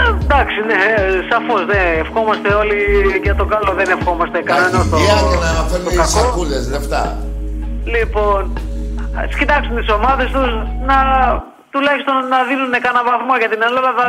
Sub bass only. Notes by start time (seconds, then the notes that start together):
Already playing: C#2
0.22 C#2
2.87 G#1
3.25 C#2
4.77 F2
5.15 C#2
5.53 G#1
5.91 G#1
6.13 C#2
6.29 G#1